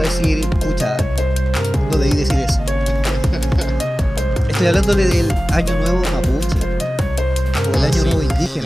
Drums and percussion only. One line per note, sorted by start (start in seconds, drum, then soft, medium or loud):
0.05 clap loud
0.05 closed hi-hat medium
0.24 kick medium
0.24 closed hi-hat medium
0.43 closed hi-hat medium
0.52 kick loud
0.61 closed hi-hat medium
0.80 closed hi-hat medium
0.99 kick loud
0.99 closed hi-hat medium
1.18 closed hi-hat medium
1.36 closed hi-hat medium
1.55 clap loud
1.55 closed hi-hat soft
1.65 closed hi-hat medium
1.74 kick medium
1.74 closed hi-hat medium
1.93 closed hi-hat medium
2.11 kick medium
2.11 closed hi-hat medium
2.30 kick loud
2.30 closed hi-hat medium
2.49 kick medium
2.49 closed hi-hat medium
2.68 closed hi-hat medium
2.86 closed hi-hat medium
3.05 clap loud
3.05 closed hi-hat medium
3.24 kick medium
3.24 closed hi-hat medium
3.43 closed hi-hat medium
3.52 kick loud
3.61 closed hi-hat medium
3.80 closed hi-hat medium
3.99 kick loud
3.99 closed hi-hat medium
4.18 closed hi-hat medium
4.36 kick medium
4.36 closed hi-hat medium
4.55 clap loud
4.55 closed hi-hat medium
4.74 kick medium
4.74 closed hi-hat medium
4.83 closed hi-hat medium
4.93 closed hi-hat medium
5.11 kick loud
5.11 open hi-hat medium
5.30 kick loud
5.30 closed hi-hat medium
5.49 kick medium
5.49 closed hi-hat medium
5.67 closed hi-hat medium
5.86 closed hi-hat medium
6.05 clap loud
6.05 closed hi-hat medium
6.24 kick medium
6.24 closed hi-hat medium
6.42 closed hi-hat medium
6.52 kick loud
6.61 closed hi-hat medium
6.80 closed hi-hat medium
6.99 kick loud
6.99 closed hi-hat medium
7.17 closed hi-hat medium
7.36 closed hi-hat medium
7.55 clap loud
7.55 closed hi-hat soft
7.64 closed hi-hat medium
7.74 kick loud
7.74 closed hi-hat medium
7.93 closed hi-hat medium
8.11 kick loud
8.11 closed hi-hat medium
8.30 kick loud
8.30 closed hi-hat medium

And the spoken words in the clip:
a decir, pucha, no debí decir eso. Estoy hablándole del Año Nuevo Mapuche. O el Ah, Año sí, Nuevo No Indígena.